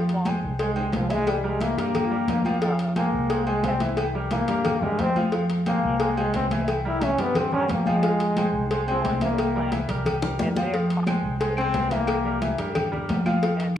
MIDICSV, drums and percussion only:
0, 0, Header, 1, 2, 480
1, 0, Start_track
1, 0, Key_signature, -4, "minor"
1, 0, Tempo, 337838
1, 1809, Time_signature, 4, 2, 24, 8
1, 19562, End_track
2, 0, Start_track
2, 0, Title_t, "Drums"
2, 118, Note_on_c, 9, 63, 35
2, 128, Note_on_c, 9, 56, 70
2, 260, Note_off_c, 9, 63, 0
2, 270, Note_off_c, 9, 56, 0
2, 360, Note_on_c, 9, 63, 97
2, 366, Note_on_c, 9, 56, 71
2, 374, Note_on_c, 9, 66, 67
2, 374, Note_on_c, 9, 68, 113
2, 502, Note_off_c, 9, 63, 0
2, 508, Note_off_c, 9, 56, 0
2, 516, Note_off_c, 9, 66, 0
2, 516, Note_off_c, 9, 68, 0
2, 597, Note_on_c, 9, 63, 36
2, 739, Note_off_c, 9, 63, 0
2, 839, Note_on_c, 9, 63, 37
2, 845, Note_on_c, 9, 56, 110
2, 849, Note_on_c, 9, 68, 75
2, 981, Note_off_c, 9, 63, 0
2, 987, Note_off_c, 9, 56, 0
2, 991, Note_off_c, 9, 68, 0
2, 1080, Note_on_c, 9, 68, 105
2, 1081, Note_on_c, 9, 63, 36
2, 1222, Note_off_c, 9, 68, 0
2, 1223, Note_off_c, 9, 63, 0
2, 1316, Note_on_c, 9, 66, 80
2, 1323, Note_on_c, 9, 63, 89
2, 1326, Note_on_c, 9, 56, 74
2, 1458, Note_off_c, 9, 66, 0
2, 1465, Note_off_c, 9, 63, 0
2, 1468, Note_off_c, 9, 56, 0
2, 1564, Note_on_c, 9, 68, 75
2, 1568, Note_on_c, 9, 56, 69
2, 1569, Note_on_c, 9, 63, 87
2, 1706, Note_off_c, 9, 68, 0
2, 1710, Note_off_c, 9, 56, 0
2, 1711, Note_off_c, 9, 63, 0
2, 1803, Note_on_c, 9, 68, 110
2, 1808, Note_on_c, 9, 56, 95
2, 1811, Note_on_c, 9, 63, 34
2, 1945, Note_off_c, 9, 68, 0
2, 1950, Note_off_c, 9, 56, 0
2, 1953, Note_off_c, 9, 63, 0
2, 2046, Note_on_c, 9, 63, 35
2, 2188, Note_off_c, 9, 63, 0
2, 2281, Note_on_c, 9, 63, 81
2, 2292, Note_on_c, 9, 56, 73
2, 2292, Note_on_c, 9, 66, 65
2, 2292, Note_on_c, 9, 68, 73
2, 2423, Note_off_c, 9, 63, 0
2, 2434, Note_off_c, 9, 56, 0
2, 2434, Note_off_c, 9, 66, 0
2, 2434, Note_off_c, 9, 68, 0
2, 2517, Note_on_c, 9, 63, 38
2, 2536, Note_on_c, 9, 56, 78
2, 2659, Note_off_c, 9, 63, 0
2, 2678, Note_off_c, 9, 56, 0
2, 2761, Note_on_c, 9, 63, 36
2, 2761, Note_on_c, 9, 64, 80
2, 2768, Note_on_c, 9, 56, 111
2, 2771, Note_on_c, 9, 68, 101
2, 2903, Note_off_c, 9, 63, 0
2, 2903, Note_off_c, 9, 64, 0
2, 2910, Note_off_c, 9, 56, 0
2, 2913, Note_off_c, 9, 68, 0
2, 2999, Note_on_c, 9, 63, 35
2, 3141, Note_off_c, 9, 63, 0
2, 3235, Note_on_c, 9, 63, 82
2, 3244, Note_on_c, 9, 56, 72
2, 3257, Note_on_c, 9, 66, 77
2, 3257, Note_on_c, 9, 68, 77
2, 3377, Note_off_c, 9, 63, 0
2, 3386, Note_off_c, 9, 56, 0
2, 3400, Note_off_c, 9, 66, 0
2, 3400, Note_off_c, 9, 68, 0
2, 3480, Note_on_c, 9, 63, 89
2, 3493, Note_on_c, 9, 68, 111
2, 3622, Note_off_c, 9, 63, 0
2, 3635, Note_off_c, 9, 68, 0
2, 3713, Note_on_c, 9, 63, 36
2, 3721, Note_on_c, 9, 56, 107
2, 3855, Note_off_c, 9, 63, 0
2, 3863, Note_off_c, 9, 56, 0
2, 3963, Note_on_c, 9, 63, 35
2, 3967, Note_on_c, 9, 56, 72
2, 4105, Note_off_c, 9, 63, 0
2, 4109, Note_off_c, 9, 56, 0
2, 4207, Note_on_c, 9, 63, 94
2, 4210, Note_on_c, 9, 56, 73
2, 4211, Note_on_c, 9, 66, 60
2, 4211, Note_on_c, 9, 68, 116
2, 4349, Note_off_c, 9, 63, 0
2, 4352, Note_off_c, 9, 56, 0
2, 4353, Note_off_c, 9, 66, 0
2, 4353, Note_off_c, 9, 68, 0
2, 4444, Note_on_c, 9, 63, 35
2, 4586, Note_off_c, 9, 63, 0
2, 4688, Note_on_c, 9, 56, 107
2, 4689, Note_on_c, 9, 63, 38
2, 4695, Note_on_c, 9, 68, 81
2, 4830, Note_off_c, 9, 56, 0
2, 4831, Note_off_c, 9, 63, 0
2, 4837, Note_off_c, 9, 68, 0
2, 4924, Note_on_c, 9, 63, 37
2, 4928, Note_on_c, 9, 68, 116
2, 5066, Note_off_c, 9, 63, 0
2, 5070, Note_off_c, 9, 68, 0
2, 5165, Note_on_c, 9, 63, 88
2, 5167, Note_on_c, 9, 66, 78
2, 5170, Note_on_c, 9, 56, 73
2, 5307, Note_off_c, 9, 63, 0
2, 5309, Note_off_c, 9, 66, 0
2, 5313, Note_off_c, 9, 56, 0
2, 5401, Note_on_c, 9, 63, 88
2, 5404, Note_on_c, 9, 56, 67
2, 5406, Note_on_c, 9, 68, 71
2, 5544, Note_off_c, 9, 63, 0
2, 5547, Note_off_c, 9, 56, 0
2, 5548, Note_off_c, 9, 68, 0
2, 5642, Note_on_c, 9, 56, 101
2, 5651, Note_on_c, 9, 63, 36
2, 5654, Note_on_c, 9, 68, 110
2, 5784, Note_off_c, 9, 56, 0
2, 5793, Note_off_c, 9, 63, 0
2, 5796, Note_off_c, 9, 68, 0
2, 5895, Note_on_c, 9, 63, 34
2, 6037, Note_off_c, 9, 63, 0
2, 6119, Note_on_c, 9, 56, 73
2, 6126, Note_on_c, 9, 63, 90
2, 6131, Note_on_c, 9, 66, 61
2, 6131, Note_on_c, 9, 68, 76
2, 6261, Note_off_c, 9, 56, 0
2, 6268, Note_off_c, 9, 63, 0
2, 6273, Note_off_c, 9, 66, 0
2, 6273, Note_off_c, 9, 68, 0
2, 6364, Note_on_c, 9, 56, 78
2, 6369, Note_on_c, 9, 63, 36
2, 6506, Note_off_c, 9, 56, 0
2, 6511, Note_off_c, 9, 63, 0
2, 6602, Note_on_c, 9, 56, 119
2, 6610, Note_on_c, 9, 63, 38
2, 6610, Note_on_c, 9, 64, 89
2, 6615, Note_on_c, 9, 68, 104
2, 6744, Note_off_c, 9, 56, 0
2, 6752, Note_off_c, 9, 63, 0
2, 6752, Note_off_c, 9, 64, 0
2, 6757, Note_off_c, 9, 68, 0
2, 6849, Note_on_c, 9, 63, 34
2, 6849, Note_on_c, 9, 64, 74
2, 6991, Note_off_c, 9, 63, 0
2, 6991, Note_off_c, 9, 64, 0
2, 7086, Note_on_c, 9, 56, 69
2, 7097, Note_on_c, 9, 63, 91
2, 7097, Note_on_c, 9, 66, 78
2, 7097, Note_on_c, 9, 68, 74
2, 7228, Note_off_c, 9, 56, 0
2, 7239, Note_off_c, 9, 66, 0
2, 7239, Note_off_c, 9, 68, 0
2, 7240, Note_off_c, 9, 63, 0
2, 7331, Note_on_c, 9, 63, 81
2, 7331, Note_on_c, 9, 68, 102
2, 7473, Note_off_c, 9, 63, 0
2, 7473, Note_off_c, 9, 68, 0
2, 7560, Note_on_c, 9, 56, 98
2, 7702, Note_off_c, 9, 56, 0
2, 7807, Note_on_c, 9, 56, 69
2, 7810, Note_on_c, 9, 63, 34
2, 7949, Note_off_c, 9, 56, 0
2, 7952, Note_off_c, 9, 63, 0
2, 8044, Note_on_c, 9, 56, 69
2, 8049, Note_on_c, 9, 63, 93
2, 8050, Note_on_c, 9, 66, 67
2, 8050, Note_on_c, 9, 68, 117
2, 8187, Note_off_c, 9, 56, 0
2, 8191, Note_off_c, 9, 63, 0
2, 8192, Note_off_c, 9, 66, 0
2, 8192, Note_off_c, 9, 68, 0
2, 8291, Note_on_c, 9, 63, 34
2, 8433, Note_off_c, 9, 63, 0
2, 8520, Note_on_c, 9, 56, 108
2, 8527, Note_on_c, 9, 68, 81
2, 8530, Note_on_c, 9, 63, 34
2, 8662, Note_off_c, 9, 56, 0
2, 8669, Note_off_c, 9, 68, 0
2, 8672, Note_off_c, 9, 63, 0
2, 8772, Note_on_c, 9, 68, 108
2, 8782, Note_on_c, 9, 63, 36
2, 8915, Note_off_c, 9, 68, 0
2, 8924, Note_off_c, 9, 63, 0
2, 9004, Note_on_c, 9, 56, 74
2, 9009, Note_on_c, 9, 66, 79
2, 9011, Note_on_c, 9, 63, 82
2, 9147, Note_off_c, 9, 56, 0
2, 9151, Note_off_c, 9, 66, 0
2, 9153, Note_off_c, 9, 63, 0
2, 9245, Note_on_c, 9, 63, 86
2, 9252, Note_on_c, 9, 68, 69
2, 9254, Note_on_c, 9, 56, 72
2, 9387, Note_off_c, 9, 63, 0
2, 9394, Note_off_c, 9, 68, 0
2, 9396, Note_off_c, 9, 56, 0
2, 9486, Note_on_c, 9, 63, 36
2, 9491, Note_on_c, 9, 56, 102
2, 9499, Note_on_c, 9, 68, 100
2, 9628, Note_off_c, 9, 63, 0
2, 9633, Note_off_c, 9, 56, 0
2, 9641, Note_off_c, 9, 68, 0
2, 9729, Note_on_c, 9, 63, 37
2, 9872, Note_off_c, 9, 63, 0
2, 9966, Note_on_c, 9, 63, 99
2, 9968, Note_on_c, 9, 56, 77
2, 9984, Note_on_c, 9, 66, 61
2, 9984, Note_on_c, 9, 68, 73
2, 10108, Note_off_c, 9, 63, 0
2, 10111, Note_off_c, 9, 56, 0
2, 10126, Note_off_c, 9, 66, 0
2, 10126, Note_off_c, 9, 68, 0
2, 10207, Note_on_c, 9, 56, 75
2, 10208, Note_on_c, 9, 63, 36
2, 10350, Note_off_c, 9, 56, 0
2, 10350, Note_off_c, 9, 63, 0
2, 10439, Note_on_c, 9, 63, 35
2, 10439, Note_on_c, 9, 64, 86
2, 10448, Note_on_c, 9, 56, 115
2, 10460, Note_on_c, 9, 68, 105
2, 10581, Note_off_c, 9, 63, 0
2, 10581, Note_off_c, 9, 64, 0
2, 10590, Note_off_c, 9, 56, 0
2, 10602, Note_off_c, 9, 68, 0
2, 10680, Note_on_c, 9, 63, 36
2, 10680, Note_on_c, 9, 64, 67
2, 10822, Note_off_c, 9, 63, 0
2, 10822, Note_off_c, 9, 64, 0
2, 10918, Note_on_c, 9, 63, 83
2, 10932, Note_on_c, 9, 56, 75
2, 10942, Note_on_c, 9, 66, 79
2, 10942, Note_on_c, 9, 68, 83
2, 11060, Note_off_c, 9, 63, 0
2, 11074, Note_off_c, 9, 56, 0
2, 11084, Note_off_c, 9, 66, 0
2, 11084, Note_off_c, 9, 68, 0
2, 11163, Note_on_c, 9, 63, 94
2, 11179, Note_on_c, 9, 68, 103
2, 11305, Note_off_c, 9, 63, 0
2, 11321, Note_off_c, 9, 68, 0
2, 11407, Note_on_c, 9, 56, 99
2, 11408, Note_on_c, 9, 63, 34
2, 11550, Note_off_c, 9, 56, 0
2, 11550, Note_off_c, 9, 63, 0
2, 11651, Note_on_c, 9, 56, 71
2, 11660, Note_on_c, 9, 63, 38
2, 11793, Note_off_c, 9, 56, 0
2, 11802, Note_off_c, 9, 63, 0
2, 11885, Note_on_c, 9, 63, 93
2, 11887, Note_on_c, 9, 56, 78
2, 11898, Note_on_c, 9, 66, 65
2, 11898, Note_on_c, 9, 68, 112
2, 12027, Note_off_c, 9, 63, 0
2, 12029, Note_off_c, 9, 56, 0
2, 12040, Note_off_c, 9, 66, 0
2, 12040, Note_off_c, 9, 68, 0
2, 12124, Note_on_c, 9, 63, 35
2, 12266, Note_off_c, 9, 63, 0
2, 12369, Note_on_c, 9, 63, 32
2, 12371, Note_on_c, 9, 56, 108
2, 12374, Note_on_c, 9, 68, 83
2, 12511, Note_off_c, 9, 63, 0
2, 12514, Note_off_c, 9, 56, 0
2, 12516, Note_off_c, 9, 68, 0
2, 12604, Note_on_c, 9, 63, 36
2, 12615, Note_on_c, 9, 68, 115
2, 12746, Note_off_c, 9, 63, 0
2, 12757, Note_off_c, 9, 68, 0
2, 12850, Note_on_c, 9, 66, 79
2, 12853, Note_on_c, 9, 56, 75
2, 12853, Note_on_c, 9, 63, 82
2, 12992, Note_off_c, 9, 66, 0
2, 12995, Note_off_c, 9, 56, 0
2, 12995, Note_off_c, 9, 63, 0
2, 13085, Note_on_c, 9, 63, 87
2, 13086, Note_on_c, 9, 56, 70
2, 13096, Note_on_c, 9, 68, 70
2, 13227, Note_off_c, 9, 63, 0
2, 13228, Note_off_c, 9, 56, 0
2, 13238, Note_off_c, 9, 68, 0
2, 13330, Note_on_c, 9, 56, 105
2, 13330, Note_on_c, 9, 63, 39
2, 13339, Note_on_c, 9, 68, 97
2, 13472, Note_off_c, 9, 56, 0
2, 13472, Note_off_c, 9, 63, 0
2, 13481, Note_off_c, 9, 68, 0
2, 13573, Note_on_c, 9, 63, 36
2, 13715, Note_off_c, 9, 63, 0
2, 13806, Note_on_c, 9, 56, 75
2, 13806, Note_on_c, 9, 63, 97
2, 13811, Note_on_c, 9, 66, 67
2, 13811, Note_on_c, 9, 68, 72
2, 13948, Note_off_c, 9, 56, 0
2, 13948, Note_off_c, 9, 63, 0
2, 13953, Note_off_c, 9, 66, 0
2, 13953, Note_off_c, 9, 68, 0
2, 14046, Note_on_c, 9, 56, 75
2, 14047, Note_on_c, 9, 63, 37
2, 14188, Note_off_c, 9, 56, 0
2, 14189, Note_off_c, 9, 63, 0
2, 14284, Note_on_c, 9, 63, 39
2, 14284, Note_on_c, 9, 64, 85
2, 14293, Note_on_c, 9, 56, 108
2, 14297, Note_on_c, 9, 68, 107
2, 14426, Note_off_c, 9, 63, 0
2, 14426, Note_off_c, 9, 64, 0
2, 14435, Note_off_c, 9, 56, 0
2, 14439, Note_off_c, 9, 68, 0
2, 14523, Note_on_c, 9, 60, 88
2, 14524, Note_on_c, 9, 63, 39
2, 14524, Note_on_c, 9, 64, 74
2, 14665, Note_off_c, 9, 60, 0
2, 14666, Note_off_c, 9, 63, 0
2, 14666, Note_off_c, 9, 64, 0
2, 14763, Note_on_c, 9, 56, 71
2, 14763, Note_on_c, 9, 61, 81
2, 14764, Note_on_c, 9, 63, 79
2, 14771, Note_on_c, 9, 66, 73
2, 14771, Note_on_c, 9, 68, 76
2, 14905, Note_off_c, 9, 56, 0
2, 14905, Note_off_c, 9, 61, 0
2, 14906, Note_off_c, 9, 63, 0
2, 14913, Note_off_c, 9, 66, 0
2, 14913, Note_off_c, 9, 68, 0
2, 14997, Note_on_c, 9, 63, 85
2, 15008, Note_on_c, 9, 61, 83
2, 15015, Note_on_c, 9, 68, 108
2, 15139, Note_off_c, 9, 63, 0
2, 15150, Note_off_c, 9, 61, 0
2, 15157, Note_off_c, 9, 68, 0
2, 15247, Note_on_c, 9, 63, 39
2, 15253, Note_on_c, 9, 56, 108
2, 15389, Note_off_c, 9, 63, 0
2, 15395, Note_off_c, 9, 56, 0
2, 15488, Note_on_c, 9, 63, 35
2, 15490, Note_on_c, 9, 56, 71
2, 15630, Note_off_c, 9, 63, 0
2, 15632, Note_off_c, 9, 56, 0
2, 15723, Note_on_c, 9, 63, 92
2, 15730, Note_on_c, 9, 56, 70
2, 15733, Note_on_c, 9, 75, 70
2, 15740, Note_on_c, 9, 66, 70
2, 15740, Note_on_c, 9, 68, 110
2, 15865, Note_off_c, 9, 63, 0
2, 15872, Note_off_c, 9, 56, 0
2, 15875, Note_off_c, 9, 75, 0
2, 15882, Note_off_c, 9, 66, 0
2, 15882, Note_off_c, 9, 68, 0
2, 15961, Note_on_c, 9, 63, 34
2, 16103, Note_off_c, 9, 63, 0
2, 16206, Note_on_c, 9, 63, 34
2, 16207, Note_on_c, 9, 56, 110
2, 16213, Note_on_c, 9, 68, 86
2, 16349, Note_off_c, 9, 56, 0
2, 16349, Note_off_c, 9, 63, 0
2, 16356, Note_off_c, 9, 68, 0
2, 16440, Note_on_c, 9, 75, 62
2, 16453, Note_on_c, 9, 68, 111
2, 16454, Note_on_c, 9, 63, 37
2, 16582, Note_off_c, 9, 75, 0
2, 16595, Note_off_c, 9, 68, 0
2, 16596, Note_off_c, 9, 63, 0
2, 16681, Note_on_c, 9, 63, 89
2, 16682, Note_on_c, 9, 56, 79
2, 16685, Note_on_c, 9, 66, 83
2, 16824, Note_off_c, 9, 56, 0
2, 16824, Note_off_c, 9, 63, 0
2, 16827, Note_off_c, 9, 66, 0
2, 16925, Note_on_c, 9, 68, 73
2, 16927, Note_on_c, 9, 56, 73
2, 16927, Note_on_c, 9, 63, 87
2, 17067, Note_off_c, 9, 68, 0
2, 17069, Note_off_c, 9, 56, 0
2, 17069, Note_off_c, 9, 63, 0
2, 17156, Note_on_c, 9, 68, 117
2, 17157, Note_on_c, 9, 75, 63
2, 17160, Note_on_c, 9, 63, 33
2, 17165, Note_on_c, 9, 56, 102
2, 17298, Note_off_c, 9, 68, 0
2, 17299, Note_off_c, 9, 75, 0
2, 17302, Note_off_c, 9, 63, 0
2, 17307, Note_off_c, 9, 56, 0
2, 17402, Note_on_c, 9, 63, 37
2, 17544, Note_off_c, 9, 63, 0
2, 17645, Note_on_c, 9, 63, 88
2, 17645, Note_on_c, 9, 66, 62
2, 17645, Note_on_c, 9, 68, 69
2, 17646, Note_on_c, 9, 56, 72
2, 17787, Note_off_c, 9, 63, 0
2, 17787, Note_off_c, 9, 66, 0
2, 17787, Note_off_c, 9, 68, 0
2, 17788, Note_off_c, 9, 56, 0
2, 17882, Note_on_c, 9, 56, 74
2, 17891, Note_on_c, 9, 63, 37
2, 18024, Note_off_c, 9, 56, 0
2, 18033, Note_off_c, 9, 63, 0
2, 18120, Note_on_c, 9, 68, 105
2, 18120, Note_on_c, 9, 75, 69
2, 18122, Note_on_c, 9, 56, 108
2, 18131, Note_on_c, 9, 63, 36
2, 18131, Note_on_c, 9, 64, 94
2, 18262, Note_off_c, 9, 75, 0
2, 18263, Note_off_c, 9, 68, 0
2, 18264, Note_off_c, 9, 56, 0
2, 18273, Note_off_c, 9, 63, 0
2, 18273, Note_off_c, 9, 64, 0
2, 18380, Note_on_c, 9, 63, 38
2, 18380, Note_on_c, 9, 64, 79
2, 18522, Note_off_c, 9, 63, 0
2, 18522, Note_off_c, 9, 64, 0
2, 18603, Note_on_c, 9, 56, 69
2, 18609, Note_on_c, 9, 66, 78
2, 18609, Note_on_c, 9, 68, 80
2, 18617, Note_on_c, 9, 63, 93
2, 18745, Note_off_c, 9, 56, 0
2, 18751, Note_off_c, 9, 66, 0
2, 18751, Note_off_c, 9, 68, 0
2, 18759, Note_off_c, 9, 63, 0
2, 18841, Note_on_c, 9, 75, 61
2, 18842, Note_on_c, 9, 68, 109
2, 18852, Note_on_c, 9, 63, 94
2, 18983, Note_off_c, 9, 75, 0
2, 18984, Note_off_c, 9, 68, 0
2, 18994, Note_off_c, 9, 63, 0
2, 19081, Note_on_c, 9, 56, 106
2, 19088, Note_on_c, 9, 63, 36
2, 19223, Note_off_c, 9, 56, 0
2, 19230, Note_off_c, 9, 63, 0
2, 19323, Note_on_c, 9, 56, 73
2, 19334, Note_on_c, 9, 63, 36
2, 19465, Note_off_c, 9, 56, 0
2, 19476, Note_off_c, 9, 63, 0
2, 19562, End_track
0, 0, End_of_file